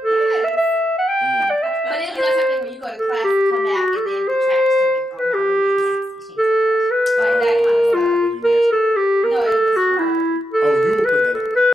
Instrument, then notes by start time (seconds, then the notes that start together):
clarinet
0.04 A4
0.44 E5
0.57 E5
0.98 F#5
1.08 G5
1.50 D5
1.62 E5
2.16 C5
2.98 A4
3.24 G4
3.52 G4
3.76 F#4
3.96 A4
4.06 G4
4.28 C5
5.18 B4
5.34 G4
6.38 A4
6.91 B4
7.40 A#4
7.94 F4
8.44 A#4
8.72 A4
8.96 G4
9.24 A#4
9.46 A4
9.76 F#4
9.99 E4
10.53 A4
11.05 B4
11.34 A4
11.55 B4